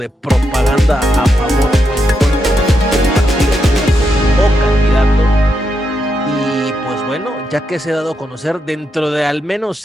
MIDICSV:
0, 0, Header, 1, 10, 480
1, 0, Start_track
1, 0, Tempo, 476190
1, 307, Time_signature, 4, 2, 24, 8
1, 9628, End_track
2, 0, Start_track
2, 0, Title_t, "Synth texture"
2, 0, Program_c, 0, 99
2, 309, Note_on_c, 0, 80, 87
2, 309, Note_on_c, 0, 92, 86
2, 4158, Note_off_c, 0, 80, 0
2, 4158, Note_off_c, 0, 92, 0
2, 9628, End_track
3, 0, Start_track
3, 0, Title_t, "Synth arpeggio sound"
3, 0, Program_c, 1, 84
3, 306, Note_on_c, 1, 68, 79
3, 375, Note_off_c, 1, 68, 0
3, 428, Note_on_c, 1, 80, 95
3, 494, Note_off_c, 1, 80, 0
3, 545, Note_on_c, 1, 70, 94
3, 587, Note_off_c, 1, 70, 0
3, 668, Note_on_c, 1, 80, 73
3, 734, Note_off_c, 1, 80, 0
3, 787, Note_on_c, 1, 72, 84
3, 828, Note_off_c, 1, 72, 0
3, 909, Note_on_c, 1, 75, 92
3, 975, Note_off_c, 1, 75, 0
3, 1027, Note_on_c, 1, 80, 75
3, 1095, Note_off_c, 1, 80, 0
3, 1266, Note_on_c, 1, 68, 81
3, 1335, Note_off_c, 1, 68, 0
3, 1746, Note_on_c, 1, 75, 84
3, 1815, Note_off_c, 1, 75, 0
3, 2109, Note_on_c, 1, 68, 95
3, 2149, Note_off_c, 1, 68, 0
3, 2227, Note_on_c, 1, 68, 82
3, 2295, Note_off_c, 1, 68, 0
3, 2349, Note_on_c, 1, 80, 99
3, 2415, Note_off_c, 1, 80, 0
3, 2466, Note_on_c, 1, 70, 99
3, 2508, Note_off_c, 1, 70, 0
3, 2589, Note_on_c, 1, 80, 76
3, 2655, Note_off_c, 1, 80, 0
3, 2707, Note_on_c, 1, 72, 82
3, 2748, Note_off_c, 1, 72, 0
3, 2829, Note_on_c, 1, 75, 98
3, 2895, Note_off_c, 1, 75, 0
3, 2947, Note_on_c, 1, 80, 77
3, 3015, Note_off_c, 1, 80, 0
3, 3186, Note_on_c, 1, 68, 81
3, 3255, Note_off_c, 1, 68, 0
3, 3667, Note_on_c, 1, 75, 81
3, 3735, Note_off_c, 1, 75, 0
3, 3907, Note_on_c, 1, 68, 96
3, 4353, Note_off_c, 1, 68, 0
3, 9628, End_track
4, 0, Start_track
4, 0, Title_t, "Analog polysynth"
4, 0, Program_c, 2, 90
4, 307, Note_on_c, 2, 60, 96
4, 307, Note_on_c, 2, 68, 86
4, 307, Note_on_c, 2, 75, 107
4, 424, Note_off_c, 2, 60, 0
4, 424, Note_off_c, 2, 68, 0
4, 424, Note_off_c, 2, 75, 0
4, 668, Note_on_c, 2, 60, 72
4, 668, Note_on_c, 2, 68, 67
4, 669, Note_on_c, 2, 75, 80
4, 781, Note_off_c, 2, 60, 0
4, 781, Note_off_c, 2, 68, 0
4, 781, Note_off_c, 2, 75, 0
4, 1027, Note_on_c, 2, 75, 97
4, 1028, Note_on_c, 2, 60, 84
4, 1028, Note_on_c, 2, 68, 82
4, 1360, Note_off_c, 2, 60, 0
4, 1360, Note_off_c, 2, 68, 0
4, 1360, Note_off_c, 2, 75, 0
4, 1390, Note_on_c, 2, 60, 91
4, 1390, Note_on_c, 2, 68, 81
4, 1390, Note_on_c, 2, 78, 97
4, 1719, Note_off_c, 2, 60, 0
4, 1719, Note_off_c, 2, 68, 0
4, 1719, Note_off_c, 2, 78, 0
4, 1747, Note_on_c, 2, 60, 95
4, 1747, Note_on_c, 2, 68, 88
4, 1747, Note_on_c, 2, 75, 110
4, 1931, Note_off_c, 2, 60, 0
4, 1932, Note_off_c, 2, 68, 0
4, 1932, Note_off_c, 2, 75, 0
4, 2226, Note_on_c, 2, 77, 111
4, 2227, Note_on_c, 2, 63, 95
4, 2227, Note_on_c, 2, 66, 90
4, 2343, Note_off_c, 2, 77, 0
4, 2344, Note_off_c, 2, 63, 0
4, 2344, Note_off_c, 2, 66, 0
4, 2589, Note_on_c, 2, 63, 76
4, 2589, Note_on_c, 2, 77, 81
4, 2590, Note_on_c, 2, 66, 70
4, 2702, Note_off_c, 2, 63, 0
4, 2702, Note_off_c, 2, 66, 0
4, 2702, Note_off_c, 2, 77, 0
4, 2947, Note_on_c, 2, 63, 88
4, 2948, Note_on_c, 2, 66, 81
4, 2948, Note_on_c, 2, 77, 96
4, 3280, Note_off_c, 2, 63, 0
4, 3280, Note_off_c, 2, 66, 0
4, 3280, Note_off_c, 2, 77, 0
4, 3309, Note_on_c, 2, 54, 78
4, 3310, Note_on_c, 2, 63, 93
4, 3310, Note_on_c, 2, 80, 104
4, 3639, Note_off_c, 2, 54, 0
4, 3639, Note_off_c, 2, 63, 0
4, 3639, Note_off_c, 2, 80, 0
4, 3667, Note_on_c, 2, 63, 100
4, 3667, Note_on_c, 2, 66, 90
4, 3667, Note_on_c, 2, 77, 105
4, 3851, Note_off_c, 2, 66, 0
4, 3851, Note_off_c, 2, 77, 0
4, 3852, Note_off_c, 2, 63, 0
4, 3907, Note_on_c, 2, 60, 84
4, 3907, Note_on_c, 2, 68, 77
4, 3907, Note_on_c, 2, 75, 98
4, 7117, Note_off_c, 2, 60, 0
4, 7117, Note_off_c, 2, 68, 0
4, 7117, Note_off_c, 2, 75, 0
4, 9628, End_track
5, 0, Start_track
5, 0, Title_t, "Clean electric guitar"
5, 0, Program_c, 3, 27
5, 306, Note_on_c, 3, 60, 74
5, 309, Note_on_c, 3, 68, 86
5, 932, Note_off_c, 3, 68, 0
5, 933, Note_off_c, 3, 60, 0
5, 1025, Note_on_c, 3, 66, 71
5, 1030, Note_on_c, 3, 70, 78
5, 1653, Note_off_c, 3, 66, 0
5, 1653, Note_off_c, 3, 70, 0
5, 1743, Note_on_c, 3, 68, 74
5, 1748, Note_on_c, 3, 72, 73
5, 2179, Note_off_c, 3, 68, 0
5, 2179, Note_off_c, 3, 72, 0
5, 2223, Note_on_c, 3, 70, 73
5, 2229, Note_on_c, 3, 73, 78
5, 3092, Note_off_c, 3, 70, 0
5, 3092, Note_off_c, 3, 73, 0
5, 3187, Note_on_c, 3, 65, 74
5, 3194, Note_on_c, 3, 68, 91
5, 3896, Note_off_c, 3, 68, 0
5, 3908, Note_off_c, 3, 65, 0
5, 3908, Note_on_c, 3, 68, 90
5, 7118, Note_off_c, 3, 68, 0
5, 9628, End_track
6, 0, Start_track
6, 0, Title_t, "Analog synth pad"
6, 0, Program_c, 4, 89
6, 308, Note_on_c, 4, 56, 73
6, 308, Note_on_c, 4, 60, 72
6, 308, Note_on_c, 4, 63, 82
6, 2208, Note_off_c, 4, 56, 0
6, 2208, Note_off_c, 4, 60, 0
6, 2226, Note_on_c, 4, 77, 89
6, 2227, Note_on_c, 4, 54, 74
6, 3871, Note_off_c, 4, 63, 0
6, 3890, Note_off_c, 4, 54, 0
6, 3890, Note_off_c, 4, 77, 0
6, 3908, Note_on_c, 4, 56, 81
6, 3909, Note_on_c, 4, 60, 78
6, 3909, Note_on_c, 4, 63, 88
6, 7118, Note_off_c, 4, 56, 0
6, 7119, Note_off_c, 4, 60, 0
6, 7119, Note_off_c, 4, 63, 0
6, 9628, End_track
7, 0, Start_track
7, 0, Title_t, "Sub bass"
7, 0, Program_c, 5, 38
7, 307, Note_on_c, 5, 32, 92
7, 387, Note_off_c, 5, 32, 0
7, 546, Note_on_c, 5, 32, 97
7, 705, Note_off_c, 5, 32, 0
7, 787, Note_on_c, 5, 32, 94
7, 867, Note_off_c, 5, 32, 0
7, 1027, Note_on_c, 5, 32, 82
7, 1185, Note_off_c, 5, 32, 0
7, 1267, Note_on_c, 5, 32, 84
7, 1425, Note_off_c, 5, 32, 0
7, 1506, Note_on_c, 5, 32, 80
7, 1665, Note_off_c, 5, 32, 0
7, 1746, Note_on_c, 5, 32, 82
7, 1826, Note_off_c, 5, 32, 0
7, 1986, Note_on_c, 5, 32, 85
7, 2144, Note_off_c, 5, 32, 0
7, 2227, Note_on_c, 5, 30, 94
7, 2307, Note_off_c, 5, 30, 0
7, 2466, Note_on_c, 5, 30, 101
7, 2624, Note_off_c, 5, 30, 0
7, 2707, Note_on_c, 5, 30, 94
7, 2787, Note_off_c, 5, 30, 0
7, 2945, Note_on_c, 5, 30, 86
7, 3104, Note_off_c, 5, 30, 0
7, 3187, Note_on_c, 5, 30, 85
7, 3345, Note_off_c, 5, 30, 0
7, 3427, Note_on_c, 5, 30, 84
7, 3585, Note_off_c, 5, 30, 0
7, 3667, Note_on_c, 5, 30, 81
7, 3747, Note_off_c, 5, 30, 0
7, 3907, Note_on_c, 5, 32, 96
7, 5547, Note_off_c, 5, 32, 0
7, 9628, End_track
8, 0, Start_track
8, 0, Title_t, "Impact"
8, 0, Program_c, 6, 103
8, 3907, Note_on_c, 6, 60, 71
8, 7157, Note_off_c, 6, 60, 0
8, 9628, End_track
9, 0, Start_track
9, 0, Title_t, "Riser"
9, 0, Program_c, 7, 103
9, 306, Note_on_c, 7, 60, 77
9, 3907, Note_off_c, 7, 60, 0
9, 9628, End_track
10, 0, Start_track
10, 0, Title_t, "Drums"
10, 307, Note_on_c, 9, 36, 106
10, 307, Note_on_c, 9, 38, 47
10, 307, Note_on_c, 9, 42, 53
10, 407, Note_off_c, 9, 36, 0
10, 407, Note_off_c, 9, 38, 0
10, 407, Note_off_c, 9, 42, 0
10, 428, Note_on_c, 9, 63, 92
10, 430, Note_on_c, 9, 42, 25
10, 529, Note_off_c, 9, 63, 0
10, 530, Note_off_c, 9, 42, 0
10, 547, Note_on_c, 9, 46, 100
10, 648, Note_off_c, 9, 46, 0
10, 670, Note_on_c, 9, 42, 52
10, 770, Note_off_c, 9, 42, 0
10, 787, Note_on_c, 9, 36, 112
10, 788, Note_on_c, 9, 38, 53
10, 788, Note_on_c, 9, 42, 54
10, 887, Note_off_c, 9, 36, 0
10, 888, Note_off_c, 9, 38, 0
10, 888, Note_off_c, 9, 42, 0
10, 909, Note_on_c, 9, 64, 78
10, 910, Note_on_c, 9, 42, 25
10, 1010, Note_off_c, 9, 64, 0
10, 1011, Note_off_c, 9, 42, 0
10, 1026, Note_on_c, 9, 46, 101
10, 1127, Note_off_c, 9, 46, 0
10, 1150, Note_on_c, 9, 42, 54
10, 1150, Note_on_c, 9, 63, 66
10, 1250, Note_off_c, 9, 63, 0
10, 1251, Note_off_c, 9, 42, 0
10, 1267, Note_on_c, 9, 36, 115
10, 1267, Note_on_c, 9, 38, 57
10, 1267, Note_on_c, 9, 42, 56
10, 1367, Note_off_c, 9, 36, 0
10, 1368, Note_off_c, 9, 38, 0
10, 1368, Note_off_c, 9, 42, 0
10, 1390, Note_on_c, 9, 42, 27
10, 1490, Note_off_c, 9, 42, 0
10, 1506, Note_on_c, 9, 46, 104
10, 1506, Note_on_c, 9, 63, 92
10, 1607, Note_off_c, 9, 46, 0
10, 1607, Note_off_c, 9, 63, 0
10, 1630, Note_on_c, 9, 42, 50
10, 1731, Note_off_c, 9, 42, 0
10, 1747, Note_on_c, 9, 36, 107
10, 1747, Note_on_c, 9, 38, 64
10, 1747, Note_on_c, 9, 42, 56
10, 1847, Note_off_c, 9, 36, 0
10, 1848, Note_off_c, 9, 38, 0
10, 1848, Note_off_c, 9, 42, 0
10, 1870, Note_on_c, 9, 42, 26
10, 1971, Note_off_c, 9, 42, 0
10, 1987, Note_on_c, 9, 46, 101
10, 2087, Note_off_c, 9, 46, 0
10, 2109, Note_on_c, 9, 37, 64
10, 2109, Note_on_c, 9, 42, 55
10, 2210, Note_off_c, 9, 37, 0
10, 2210, Note_off_c, 9, 42, 0
10, 2227, Note_on_c, 9, 36, 120
10, 2227, Note_on_c, 9, 38, 73
10, 2227, Note_on_c, 9, 42, 54
10, 2327, Note_off_c, 9, 36, 0
10, 2328, Note_off_c, 9, 38, 0
10, 2328, Note_off_c, 9, 42, 0
10, 2349, Note_on_c, 9, 42, 25
10, 2350, Note_on_c, 9, 63, 98
10, 2450, Note_off_c, 9, 42, 0
10, 2450, Note_off_c, 9, 63, 0
10, 2466, Note_on_c, 9, 38, 76
10, 2466, Note_on_c, 9, 46, 107
10, 2567, Note_off_c, 9, 38, 0
10, 2567, Note_off_c, 9, 46, 0
10, 2589, Note_on_c, 9, 42, 50
10, 2690, Note_off_c, 9, 42, 0
10, 2706, Note_on_c, 9, 38, 83
10, 2706, Note_on_c, 9, 42, 53
10, 2707, Note_on_c, 9, 36, 122
10, 2807, Note_off_c, 9, 36, 0
10, 2807, Note_off_c, 9, 38, 0
10, 2807, Note_off_c, 9, 42, 0
10, 2829, Note_on_c, 9, 42, 27
10, 2830, Note_on_c, 9, 64, 83
10, 2930, Note_off_c, 9, 42, 0
10, 2931, Note_off_c, 9, 64, 0
10, 2947, Note_on_c, 9, 38, 89
10, 2947, Note_on_c, 9, 46, 104
10, 3047, Note_off_c, 9, 38, 0
10, 3047, Note_off_c, 9, 46, 0
10, 3069, Note_on_c, 9, 42, 53
10, 3070, Note_on_c, 9, 63, 69
10, 3170, Note_off_c, 9, 42, 0
10, 3171, Note_off_c, 9, 63, 0
10, 3187, Note_on_c, 9, 36, 120
10, 3188, Note_on_c, 9, 38, 94
10, 3188, Note_on_c, 9, 42, 56
10, 3287, Note_off_c, 9, 36, 0
10, 3289, Note_off_c, 9, 38, 0
10, 3289, Note_off_c, 9, 42, 0
10, 3311, Note_on_c, 9, 38, 86
10, 3311, Note_on_c, 9, 42, 26
10, 3412, Note_off_c, 9, 38, 0
10, 3412, Note_off_c, 9, 42, 0
10, 3427, Note_on_c, 9, 36, 63
10, 3428, Note_on_c, 9, 63, 100
10, 3428, Note_on_c, 9, 64, 100
10, 3429, Note_on_c, 9, 38, 96
10, 3429, Note_on_c, 9, 46, 110
10, 3527, Note_off_c, 9, 36, 0
10, 3529, Note_off_c, 9, 63, 0
10, 3529, Note_off_c, 9, 64, 0
10, 3530, Note_off_c, 9, 38, 0
10, 3530, Note_off_c, 9, 46, 0
10, 3551, Note_on_c, 9, 38, 83
10, 3551, Note_on_c, 9, 42, 55
10, 3652, Note_off_c, 9, 38, 0
10, 3652, Note_off_c, 9, 42, 0
10, 3667, Note_on_c, 9, 36, 118
10, 3668, Note_on_c, 9, 38, 101
10, 3668, Note_on_c, 9, 42, 57
10, 3768, Note_off_c, 9, 36, 0
10, 3769, Note_off_c, 9, 38, 0
10, 3769, Note_off_c, 9, 42, 0
10, 3790, Note_on_c, 9, 64, 85
10, 3791, Note_on_c, 9, 38, 89
10, 3791, Note_on_c, 9, 42, 27
10, 3891, Note_off_c, 9, 64, 0
10, 3892, Note_off_c, 9, 38, 0
10, 3892, Note_off_c, 9, 42, 0
10, 3907, Note_on_c, 9, 36, 116
10, 3907, Note_on_c, 9, 49, 85
10, 4008, Note_off_c, 9, 36, 0
10, 4008, Note_off_c, 9, 49, 0
10, 9628, End_track
0, 0, End_of_file